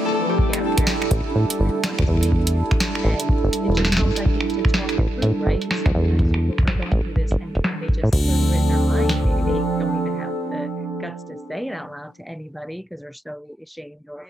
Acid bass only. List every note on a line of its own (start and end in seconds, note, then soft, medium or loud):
1.11 1.21 A1 loud
1.35 1.45 A2 medium
1.59 1.69 G1 loud
1.99 2.05 D2 loud
2.08 2.63 E2 medium
3.05 3.15 A1 loud
3.44 3.50 G1 loud
3.68 4.03 E1 loud
4.01 4.11 A2 loud
4.98 5.08 A1 loud
5.22 5.32 A2 medium
5.47 5.57 G1 loud
5.86 5.92 D2 medium
5.95 6.50 E2 medium
6.92 7.02 A1 loud
7.31 7.37 G1 medium
7.55 7.61 E1 loud
8.03 8.10 A2 medium
8.13 9.54 D2 medium